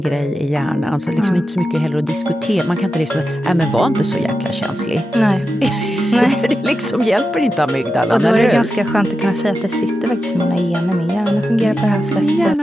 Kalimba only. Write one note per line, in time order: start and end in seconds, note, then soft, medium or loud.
2.26 2.60 A#3 medium
2.26 2.42 C#5 medium
2.43 2.94 C#5 medium
2.60 3.10 D#5 medium
2.76 3.10 A#3 medium
2.93 3.44 F5 medium
3.10 3.27 C#5 medium
3.27 3.78 G#4 medium
3.45 3.95 D#4 medium
3.61 3.95 C#3 medium
3.78 3.94 F4 medium
3.95 4.29 G#3 medium
3.95 4.46 F4 medium
4.29 4.63 A#3 medium
4.29 4.44 C#5 medium
4.45 4.97 C#5 medium
4.62 5.14 D#5 medium
4.79 5.14 A#3 medium
4.96 5.48 F5 medium
5.13 5.30 C#5 medium
5.30 5.82 G#4 medium
5.47 5.98 D#4 medium
5.64 5.98 C#3 medium
5.81 5.97 F4 medium
5.98 6.32 G#3 medium
5.98 6.49 F4 medium
6.32 6.66 A#3 medium
6.32 6.48 C#5 medium
6.49 7.00 C#5 medium
6.66 7.17 D#5 medium
6.83 7.17 A#3 medium
7.00 7.33 F5 medium
7.18 7.52 C#5 medium
7.35 7.86 F5 medium
7.52 8.03 C5 medium
7.69 8.03 A#4 medium
7.85 8.01 C#5 medium
8.02 8.37 F4 medium
8.02 8.53 C#5 medium
8.36 8.70 D#3 medium
8.36 8.53 G4 medium
8.54 9.05 G4 medium
8.71 9.22 G#4 medium
8.87 9.22 D#3 medium
9.05 9.37 A#4 medium
9.22 9.56 G4 medium
9.39 9.90 A#4 medium
9.55 10.06 F4 medium
9.72 10.06 D#4 medium
9.89 10.05 G4 medium
10.06 10.39 A#3 medium
10.06 10.57 G4 medium
10.40 10.74 A#3 medium
10.40 10.56 C#5 medium
10.57 11.08 C#5 medium
10.75 11.26 D#5 medium
10.92 11.26 A#3 medium
11.09 11.60 F5 medium
11.27 11.43 C#5 medium
11.43 11.94 G#4 medium
11.60 12.11 D#4 medium
11.77 12.11 C#3 medium
11.94 12.10 F4 medium
12.11 12.45 G#3 medium
12.11 12.54 F4 medium
12.45 12.54 A#3 medium
12.45 12.54 C#5 medium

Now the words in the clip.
grej i hjärnan, alltså liksom ja. inte så mycket heller att diskutera. Man kan inte liksom, nej men var inte så jäkla känslig. Nej. nej. det liksom hjälper inte amygdalan, Och då är det ganska skönt att kunna säga att det sitter faktiskt i mina gener. Min hjärna fungerar på det här sättet. Min hjärna